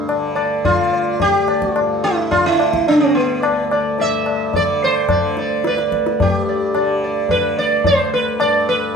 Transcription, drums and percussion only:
0.09 tabla na
0.36 tabla na
0.65 tabla tin, tabla ge
1.20 tabla tin, tabla ge
1.48 tabla na
1.62 tabla ke
1.76 tabla na
2.32 tabla tin, tabla ge
2.60 tabla na
2.74 tabla ke
2.88 tabla tin
3.43 tabla na
3.71 tabla na
3.99 tabla tin
4.26 tabla na
4.54 tabla tin, tabla ge
5.09 tabla na, tabla ge
5.37 tabla te
5.64 tabla te
5.78 tabla te
5.92 tabla ke
6.06 tabla te
6.20 tabla tin, tabla ge
6.75 tabla na
7.29 tabla tin, tabla ge
7.84 tabla tin, tabla ge
8.40 tabla na

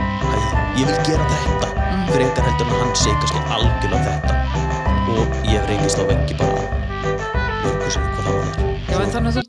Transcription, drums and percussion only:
0.21 bombo rim, cowbell, high conga, short guiro
0.37 bombo rim, short guiro
0.52 bombo low, bombo rim, cowbell, low conga, high timbale, long guiro
0.68 high timbale
0.83 bombo rim, cowbell, high conga, high timbale, short guiro
0.99 bombo rim, high conga, low timbale, short guiro
1.14 bombo low, bombo rim, cowbell, low conga, low timbale, long guiro
1.30 low timbale
1.45 bombo low, bombo rim, cowbell, high conga, low conga, low timbale, short guiro
1.61 bombo rim, low timbale, short guiro
1.76 bombo low, bombo rim, cowbell, long guiro
2.07 bombo rim, cowbell, high conga, short guiro
2.23 bombo rim, high conga, short guiro
2.38 bombo low, bombo rim, cowbell, low conga, long guiro
2.68 bombo rim, cowbell, high conga, low timbale, short guiro
2.84 bombo rim, short guiro
2.99 bombo low, bombo rim, cowbell, low conga, long guiro
3.30 bombo rim, cowbell, high conga, short guiro
3.46 bombo rim, short guiro
3.61 bombo low, bombo rim, cowbell, low conga, long guiro
3.92 bombo rim, cowbell, high conga, low conga, short guiro
4.08 bombo rim, short guiro
4.24 bombo low, bombo rim, cowbell, long guiro
4.54 bombo rim, cowbell, high conga, short guiro
4.70 bombo rim, high conga, short guiro
4.85 bombo low, bombo rim, cowbell, low conga, long guiro
5.17 bombo rim, cowbell, high conga, low timbale, short guiro
5.32 bombo rim, short guiro
5.47 bombo low, bombo rim, cowbell, high timbale, long guiro
5.59 high timbale
5.69 high timbale
5.79 bombo rim, cowbell, high conga, high timbale, short guiro
5.89 low timbale
5.93 bombo rim, high conga, short guiro
5.99 high timbale
6.09 bombo low, bombo rim, cowbell, low conga, low timbale, long guiro
6.41 bombo rim, cowbell, high conga, low conga, low timbale, short guiro
6.56 bombo rim, short guiro
6.61 low timbale
6.72 bombo low, bombo rim, long guiro
7.03 bombo rim, high conga, short guiro
7.18 bombo rim, short guiro
7.34 bombo low, bombo rim, long guiro
7.64 bombo rim, high conga, short guiro
7.80 bombo rim, short guiro
7.96 bombo low, bombo rim, long guiro
8.27 bombo rim, high conga, short guiro
8.42 bombo rim, high conga, short guiro
8.57 bombo low, bombo rim, long guiro
8.88 bombo low, bombo rim, high conga, short guiro
9.04 bombo rim, short guiro
9.19 bombo low, bombo rim, long guiro

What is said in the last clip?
æ, ég vil gera þetta mm. frekar heldur en að hann segi kannski algjörlega þetta. Og ég hef reykist á veggi bara mörgusinu hvað það var þar. Já, en þannig að þú